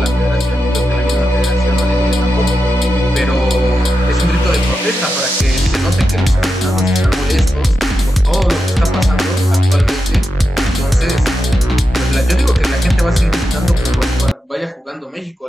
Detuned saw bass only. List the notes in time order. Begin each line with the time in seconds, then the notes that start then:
Already playing: B1
5.40 F#1
5.75 F#2
7.13 F#1
7.30 C#2
7.82 F#1
8.16 F#1
8.51 F#2
9.89 F#1
10.06 F#1
10.92 B1
11.27 B1
12.65 B1
12.82 A1
13.33 B1
13.68 B1
14.02 B1